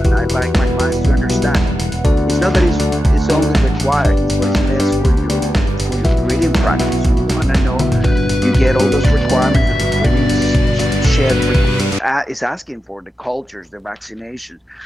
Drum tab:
HH |xxxxxxxxxxxxxxxx|xxxxxxxxxxxxxxxx|xxxxxxxxxxxxxxxx|xxxxxxxxxxxxxxxx|
SD |----o-------o---|----o-----o-o---|----o-------o---|----o-o---o-o---|
T1 |----------------|----------------|----------------|--------------o-|
T2 |----------------|----------------|----------------|---------------o|
BD |o---o---o---o---|o---o---o---o---|o---o---o---o---|o---o---o--oo---|

HH |xxxxxxxxxxxxxxxx|xxxxxxxxxxxxxxxx|
SD |----------------|----------------|
T1 |----------------|----------------|
T2 |o---o---o---o---|o---o---o---o---|
BD |o---o---o---o---|o---o---o---o---|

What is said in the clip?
And I like my clients to understand. It's not that it's, it's only required; it's what is best for your for your breeding practice. You want to know you get all those requirements that the breeding shed is asking for the cultures the vaccinations.